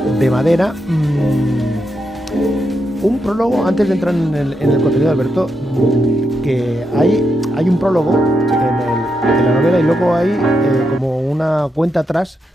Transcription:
0.00 G#3 C4 D#4 F4
0.05 A#4
1.15 G#3 C4 D#4
1.20 F4 C5
1.57 D#5
1.76 F5
1.96 G5
2.15 G#5
2.30 G#3 C4 C#4
2.35 F4 A4
2.43 A#4
3.46 G#3 C4 C#4
3.50 F4 G#4
3.59 A#4
4.61 A#2 G3 C#4 D#4
4.66 F4 A#4
5.76 A#2 G3 C#4 D#4
5.81 F4 A#4
6.92 A#2 G3 C#4 D#4
6.96 F4 A4
7.04 A#4
8.07 A#2 G3 C#4 D#4
8.11 F4 A#4
8.49 G5
8.87 A#5
9.22 A#2 G3 C#4 D#4
9.27 F4 A#4
10.38 A#2 G3 C#4 D#4
10.43 F4 C#5
10.80 F5

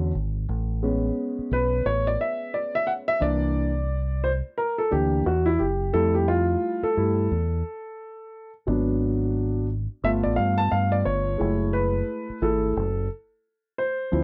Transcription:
Already playing: E2 D3 F#3 G#3 C#4
0.15 G#1
0.49 A1
0.83 G#3 B3 C#4
1.39 muted fingered electric bass stroke
1.51 B1 B4
1.85 A1 C#5
2.07 D5
2.21 E5
2.54 D5
2.75 E5
2.87 F#5
3.08 E5
3.20 C2 E3 A#3 D4 D5
4.24 C5
4.58 A#4
4.78 A4
4.91 D2 E3 A#3 D4 G4
5.26 E2 F#4
5.46 E4
5.59 F#1 G4
5.93 F2 G3 A3 E4 A4
6.15 G4
6.28 F4
6.83 A4, muted fingered electric bass stroke
6.96 G2 G3 A3 E4
7.31 E2
8.67 G#1 F#3 B3 D4
10.04 G1 A3 B3 F4 E5
10.23 A1 D5
10.36 G2 F5
10.58 A5
10.72 G2 F5
10.92 D5
11.05 G1 C#5
11.38 F#1 G#3 A3 E4
11.73 B4
12.29 muted fingered electric bass stroke
12.42 G#1 A3 E4 G#4 A4
12.77 F#1
13.78 C5
14.12 D2 F3 C4 E4

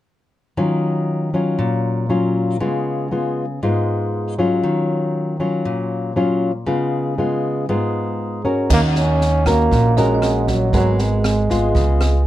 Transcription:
0.57 D#3 F#3 C#4 F4
1.34 F#3 C#4 F4
1.59 A#2
2.09 F#3 C#4 F4
2.60 C#3 G#3 B3 F4
3.11 G#3 B3 F4
3.63 G#2 G#3 B3 F4
4.38 F#3 C#4 F4
4.63 D#3
5.40 F#3 C#4 F4
5.65 A#2
6.16 F#3 C#4 F4
6.66 C#3 G#3 B3 F4
7.18 G#3 B3 F4
7.69 G#2 G#3 B3 F4
8.45 C#4 F#4 A#4
8.70 D#2 D#3 A#3 D#5, kick, cross-stick, snare, crash
8.88 D#4 F#5
8.95 C#4, snare
9.21 snare
9.46 A#3 C#4 F#4 A#4, kick, cross-stick, snare
9.71 A#1 A#2, kick, snare
9.97 G#3 C#4 F#4 A#4 D#5, snare
10.14 F#5
10.22 cross-stick, snare
10.48 F#3, kick, snare
10.73 G#1 F#3 G#3 B3 F#4 A#4, kick, snare
10.99 G#3, snare
11.24 cross-stick, snare
11.50 G#3 B3 F4, kick, snare
11.75 C#2 C#3, kick, snare
12.01 cross-stick, snare

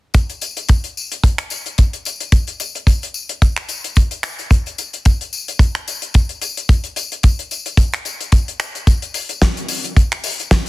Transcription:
0.14 kick, closed hi-hat, tambourine
0.29 closed hi-hat, tambourine
0.41 closed hi-hat, tambourine
0.57 closed hi-hat, tambourine
0.69 kick, closed hi-hat, tambourine
0.84 closed hi-hat, tambourine
0.97 tambourine
1.12 closed hi-hat, tambourine
1.24 kick, closed hi-hat, tambourine
1.38 finger snap, closed hi-hat, tambourine
1.50 closed hi-hat, tambourine
1.66 closed hi-hat, tambourine
1.78 kick, closed hi-hat, tambourine
1.93 closed hi-hat, tambourine
2.05 closed hi-hat, tambourine
2.20 closed hi-hat, tambourine
2.32 kick, closed hi-hat, tambourine
2.47 closed hi-hat, tambourine
2.60 closed hi-hat, tambourine
2.75 closed hi-hat, tambourine
2.87 kick, closed hi-hat, tambourine
3.02 closed hi-hat, tambourine
3.14 tambourine
3.29 closed hi-hat, tambourine
3.42 kick, closed hi-hat, tambourine
3.56 finger snap, closed hi-hat, tambourine
3.69 closed hi-hat, tambourine
3.84 closed hi-hat, tambourine
3.96 kick, closed hi-hat, tambourine
4.11 closed hi-hat, tambourine
4.23 finger snap, closed hi-hat, tambourine
4.38 closed hi-hat, tambourine
4.50 kick, closed hi-hat, tambourine
4.66 closed hi-hat, tambourine
4.78 closed hi-hat, tambourine
4.93 closed hi-hat, tambourine
5.05 kick, closed hi-hat, tambourine
5.21 closed hi-hat, tambourine
5.33 tambourine
5.48 closed hi-hat, tambourine
5.59 kick, closed hi-hat, tambourine
5.75 finger snap, closed hi-hat, tambourine
5.88 closed hi-hat, tambourine
6.02 closed hi-hat, tambourine
6.14 kick, closed hi-hat, tambourine
6.29 closed hi-hat, tambourine
6.42 closed hi-hat, tambourine
6.57 closed hi-hat, tambourine
6.69 kick, closed hi-hat, tambourine
6.84 closed hi-hat, tambourine
6.96 closed hi-hat, tambourine
7.12 closed hi-hat, tambourine
7.23 kick, closed hi-hat, tambourine
7.39 closed hi-hat, tambourine
7.51 closed hi-hat, tambourine
7.66 closed hi-hat, tambourine
7.77 kick, closed hi-hat, tambourine
7.92 finger snap, closed hi-hat, tambourine
8.05 closed hi-hat, tambourine
8.21 closed hi-hat, tambourine
8.32 kick, closed hi-hat, tambourine
8.48 closed hi-hat, tambourine
8.60 finger snap, closed hi-hat, tambourine
8.75 closed hi-hat, tambourine
8.87 kick, closed hi-hat, tambourine
9.02 closed hi-hat, tambourine
9.14 open hi-hat, tambourine
9.29 closed hi-hat, tambourine
9.42 kick, snare, closed hi-hat, tambourine
9.57 closed hi-hat, tambourine
9.68 open hi-hat, tambourine
9.84 closed hi-hat, tambourine
9.97 kick, closed hi-hat, tambourine
10.12 finger snap, closed hi-hat, tambourine
10.24 open hi-hat, tambourine
10.39 closed hi-hat, tambourine
10.51 kick, snare, closed hi-hat, tambourine

